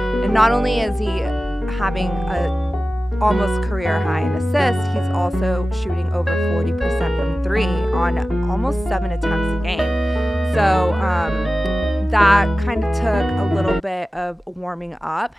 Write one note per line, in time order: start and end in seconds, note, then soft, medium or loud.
0.00 0.81 G1 medium
0.00 0.32 F#3 medium
0.00 0.31 B4 loud
0.13 0.28 B3 medium
0.13 0.28 B4 medium
0.29 0.49 D3 medium
0.29 0.62 G3 medium
0.29 0.48 G4 medium
0.29 0.62 G4 medium
0.49 0.84 D3 medium
0.49 0.84 G4 medium
0.69 0.84 B3 medium
0.69 0.84 B4 medium
0.87 1.39 B1 medium
0.87 1.18 G4 medium
0.87 1.18 G5 medium
1.04 1.22 B2 medium
1.04 1.23 E4 medium
1.24 1.59 D3 medium
1.24 1.55 D4 medium
1.24 1.59 F#4 medium
1.24 1.55 D5 medium
1.43 2.30 F#1 loud
1.61 1.92 A#3 medium
1.61 1.92 A#4 medium
1.80 2.88 E3 medium
1.80 2.87 G4 medium
2.00 2.30 F#3 medium
2.00 2.30 F#5 medium
2.35 2.70 C#2 medium
2.35 2.67 C#4 medium
2.35 2.67 C#5 medium
2.73 2.90 C#2 medium
2.73 3.04 F#4 medium
2.73 3.04 F#5 medium
2.91 3.78 B1 medium
3.11 3.26 A#3 medium
3.11 3.26 A#4 medium
3.29 3.59 F#3 medium
3.29 3.64 F#3 medium
3.29 3.60 F#4 medium
3.29 3.64 B4 loud
3.66 3.81 A#3 medium
3.66 3.81 A#4 medium
3.85 4.36 F#2 medium
3.85 4.02 G#3 medium
3.85 4.15 F#4 medium
3.85 4.02 B4 medium
3.85 4.15 F#5 medium
4.03 4.38 D#3 medium
4.03 4.38 G#4 medium
4.22 4.52 B3 medium
4.22 4.52 B4 medium
4.40 5.27 F#2 medium
4.58 5.29 C#3 medium
4.58 4.74 F#3 medium
4.58 5.29 F#4 medium
4.58 4.74 F#4 medium
4.77 4.92 A3 medium
4.77 4.93 A4 medium
4.96 5.26 C#4 medium
4.96 5.26 C#5 medium
5.32 5.84 B1 medium
5.32 5.63 F#3 medium
5.32 5.64 F#4 medium
5.71 5.86 A3 medium
5.71 5.86 A4 medium
5.88 6.75 E2 medium
5.88 6.20 F#4 medium
5.88 6.19 F#5 medium
6.26 6.56 G#3 medium
6.26 6.61 G#3 medium
6.26 6.56 G#4 medium
6.26 6.61 C#5 loud
6.64 6.78 B3 medium
6.64 6.79 B4 medium
6.80 7.32 B1 medium
6.80 6.99 A#3 medium
6.80 7.12 G#4 medium
6.80 6.98 C#5 medium
6.80 7.12 G#5 medium
6.99 7.34 E3 medium
6.99 7.35 A#4 loud
7.18 7.49 C#4 medium
7.18 7.49 C#5 medium
7.36 8.23 B1 loud
7.55 8.25 F#3 medium
7.55 7.71 F#3 medium
7.55 7.71 F#4 medium
7.55 8.26 A4 medium
7.75 7.89 A3 medium
7.75 7.90 A4 medium
7.93 8.23 B3 medium
7.93 8.23 B4 medium
8.28 8.81 A#1 medium
8.28 8.60 F3 medium
8.28 8.60 F4 medium
8.67 8.82 G#3 medium
8.67 8.82 G#4 medium
8.84 9.72 A1 medium
8.84 9.16 F4 medium
8.84 9.16 F5 medium
9.23 9.53 E3 medium
9.23 9.58 G#3 medium
9.23 9.53 E4 medium
9.23 9.57 B4 medium
9.60 9.75 G#3 medium
9.60 9.75 G#4 medium
9.78 10.30 C#2 medium
9.78 10.56 B3 loud
9.78 10.08 E4 medium
9.78 10.09 C#5 medium
9.78 10.56 D#5 loud
10.15 10.46 A3 medium
10.15 10.46 A4 medium
10.33 11.21 D#2 loud
10.53 10.68 D#3 medium
10.53 10.72 A3 medium
10.53 10.68 D#4 medium
10.53 10.72 C#5 medium
10.71 10.93 D#3 medium
10.71 10.86 F#3 medium
10.71 10.86 F#4 medium
10.71 10.93 A4 medium
10.90 11.20 A3 medium
10.90 11.01 A3 medium
10.90 11.20 A4 medium
10.90 11.02 B4 medium
11.02 11.09 A3 medium
11.02 11.11 C5 medium
11.09 11.48 A3 medium
11.09 11.47 C#5 loud
11.27 11.79 G#1 medium
11.27 11.58 D#3 medium
11.27 11.58 D#4 medium
11.45 12.02 C4 medium
11.45 12.01 D#5 loud
11.64 11.79 F#3 medium
11.64 11.79 F#4 medium
11.82 12.69 C#2 loud
11.82 12.13 D#4 medium
11.82 12.13 D#5 medium
12.19 12.50 E3 medium
12.19 12.54 G#3 medium
12.19 12.50 E4 medium
12.19 12.54 B4 medium
12.57 12.72 G#3 medium
12.57 12.72 G#4 medium
12.76 13.27 C#2 medium
12.76 13.06 E4 medium
12.76 13.06 E5 medium
12.82 13.16 E3 medium
12.82 13.17 G#4 medium
13.13 13.43 B3 medium
13.13 13.43 B4 medium
13.19 13.53 D#3 medium
13.19 13.54 F#4 medium
13.31 13.65 F#2 medium
13.51 13.65 E3 medium
13.51 13.66 E4 medium
13.56 13.68 D#3 medium
13.56 13.67 F#4 medium
13.68 13.80 F#1 medium
13.68 13.78 F#3 medium
13.68 13.80 C#4 medium
13.68 13.80 E4 loud
13.68 13.80 F#4 loud
13.68 13.77 A#4 medium